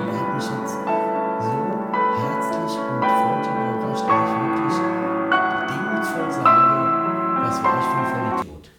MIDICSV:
0, 0, Header, 1, 2, 480
1, 0, Start_track
1, 0, Tempo, 1073345
1, 1830, Time_signature, 4, 2, 24, 8
1, 1831, Tempo, 1221996
1, 2311, Tempo, 1176471
1, 3271, Tempo, 1290323
1, 3551, End_track
2, 0, Start_track
2, 0, Title_t, "Grand piano"
2, 0, Program_c, 0, 0
2, 0, Control_c, 0, 64, 127
2, 0, Note_on_c, 0, 31, 63
2, 0, Note_on_c, 0, 43, 70
2, 0, Note_on_c, 0, 71, 65
2, 0, Note_on_c, 0, 83, 86
2, 35, Note_on_c, 0, 55, 49
2, 158, Note_on_c, 0, 57, 52
2, 230, Note_off_c, 0, 55, 0
2, 279, Note_on_c, 0, 61, 49
2, 352, Note_off_c, 0, 57, 0
2, 380, Note_off_c, 0, 71, 0
2, 389, Note_on_c, 0, 81, 83
2, 396, Note_on_c, 0, 64, 57
2, 396, Note_on_c, 0, 69, 66
2, 397, Note_off_c, 0, 83, 0
2, 398, Note_on_c, 0, 76, 62
2, 471, Note_off_c, 0, 61, 0
2, 512, Note_on_c, 0, 61, 49
2, 589, Note_off_c, 0, 64, 0
2, 634, Note_on_c, 0, 57, 48
2, 707, Note_off_c, 0, 61, 0
2, 756, Note_on_c, 0, 55, 51
2, 828, Note_off_c, 0, 57, 0
2, 860, Note_off_c, 0, 69, 0
2, 861, Note_off_c, 0, 76, 0
2, 865, Note_on_c, 0, 83, 98
2, 873, Note_on_c, 0, 57, 61
2, 873, Note_on_c, 0, 71, 69
2, 874, Note_off_c, 0, 81, 0
2, 951, Note_off_c, 0, 55, 0
2, 994, Note_on_c, 0, 61, 58
2, 1071, Note_off_c, 0, 57, 0
2, 1120, Note_on_c, 0, 64, 56
2, 1190, Note_off_c, 0, 61, 0
2, 1239, Note_on_c, 0, 61, 63
2, 1312, Note_off_c, 0, 64, 0
2, 1338, Note_off_c, 0, 71, 0
2, 1344, Note_off_c, 0, 83, 0
2, 1351, Note_on_c, 0, 83, 107
2, 1356, Note_on_c, 0, 57, 55
2, 1356, Note_on_c, 0, 79, 78
2, 1357, Note_on_c, 0, 71, 76
2, 1427, Note_off_c, 0, 61, 0
2, 1474, Note_on_c, 0, 55, 54
2, 1543, Note_off_c, 0, 57, 0
2, 1590, Note_on_c, 0, 57, 63
2, 1660, Note_off_c, 0, 55, 0
2, 1712, Note_on_c, 0, 55, 56
2, 1780, Note_off_c, 0, 57, 0
2, 1805, Note_off_c, 0, 43, 0
2, 1811, Note_off_c, 0, 31, 0
2, 1811, Note_off_c, 0, 71, 0
2, 1811, Note_off_c, 0, 79, 0
2, 1823, Note_on_c, 0, 45, 92
2, 1826, Note_off_c, 0, 83, 0
2, 1831, Note_on_c, 0, 85, 100
2, 1832, Note_off_c, 0, 55, 0
2, 1833, Note_on_c, 0, 33, 82
2, 1835, Note_on_c, 0, 73, 72
2, 1836, Note_on_c, 0, 81, 70
2, 1837, Control_c, 0, 64, 0
2, 1904, Control_c, 0, 64, 127
2, 1948, Note_on_c, 0, 52, 59
2, 2068, Note_on_c, 0, 54, 64
2, 2143, Note_off_c, 0, 52, 0
2, 2195, Note_on_c, 0, 61, 59
2, 2264, Note_off_c, 0, 54, 0
2, 2297, Note_off_c, 0, 73, 0
2, 2298, Note_off_c, 0, 81, 0
2, 2308, Note_off_c, 0, 85, 0
2, 2311, Note_on_c, 0, 90, 103
2, 2314, Note_on_c, 0, 85, 85
2, 2315, Note_on_c, 0, 78, 89
2, 2317, Note_on_c, 0, 64, 65
2, 2387, Note_off_c, 0, 61, 0
2, 2434, Note_on_c, 0, 66, 58
2, 2506, Note_off_c, 0, 64, 0
2, 2549, Note_on_c, 0, 64, 62
2, 2620, Note_off_c, 0, 66, 0
2, 2663, Note_on_c, 0, 61, 67
2, 2735, Note_off_c, 0, 64, 0
2, 2762, Note_off_c, 0, 45, 0
2, 2767, Note_off_c, 0, 33, 0
2, 2767, Note_off_c, 0, 78, 0
2, 2767, Note_off_c, 0, 85, 0
2, 2775, Note_on_c, 0, 88, 126
2, 2779, Note_on_c, 0, 84, 89
2, 2781, Note_off_c, 0, 61, 0
2, 2781, Note_on_c, 0, 76, 93
2, 2782, Note_off_c, 0, 90, 0
2, 2782, Note_on_c, 0, 45, 86
2, 2789, Control_c, 0, 64, 0
2, 2863, Control_c, 0, 64, 127
2, 2903, Note_on_c, 0, 52, 64
2, 3021, Note_on_c, 0, 54, 60
2, 3096, Note_off_c, 0, 52, 0
2, 3144, Note_on_c, 0, 60, 72
2, 3219, Note_off_c, 0, 54, 0
2, 3252, Note_off_c, 0, 84, 0
2, 3253, Note_off_c, 0, 76, 0
2, 3261, Note_on_c, 0, 84, 98
2, 3265, Note_on_c, 0, 72, 73
2, 3265, Note_on_c, 0, 81, 67
2, 3266, Note_off_c, 0, 88, 0
2, 3268, Note_on_c, 0, 66, 60
2, 3340, Note_off_c, 0, 60, 0
2, 3386, Note_on_c, 0, 60, 67
2, 3459, Note_off_c, 0, 66, 0
2, 3511, Note_on_c, 0, 66, 66
2, 3551, Note_off_c, 0, 45, 0
2, 3551, Note_off_c, 0, 60, 0
2, 3551, Note_off_c, 0, 66, 0
2, 3551, Note_off_c, 0, 72, 0
2, 3551, Note_off_c, 0, 81, 0
2, 3551, Note_off_c, 0, 84, 0
2, 3551, End_track
0, 0, End_of_file